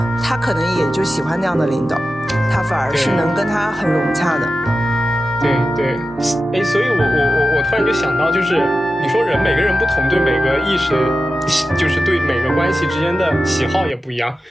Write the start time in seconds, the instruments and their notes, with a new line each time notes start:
Already playing: grand piano A#1, oboe A#4
0.76 grand piano D#3 C4 G4
1.53 grand piano D#3 C4 G4
1.90 oboe D5
2.28 grand piano A1, oboe C5
2.70 oboe D5
2.78 oboe C5
2.86 oboe A#4
2.95 oboe C5
3.03 grand piano D#3 C4 F4, oboe A#4
3.43 oboe A4
3.83 grand piano D#3 C4 F4, oboe G4
4.24 oboe F4
4.64 grand piano A#1, oboe A#4
5.41 grand piano D3 D4 F4
6.18 grand piano D3 D4 F4
6.59 oboe D5
6.98 grand piano B1, oboe G5
7.77 grand piano F3 D4 G4, oboe F5
8.56 grand piano F3 D4 G4, oboe A5
9.33 grand piano C2, oboe G5
10.12 grand piano D#3 C4 G4
10.52 oboe F5
10.91 grand piano D#3 C4 G4, oboe D#5
11.30 oboe D#5
11.69 grand piano F2, oboe D5
12.49 grand piano D3 D4 A#4, oboe C5
12.90 oboe A#4
13.31 grand piano F2 D#3 D4 G4, oboe A4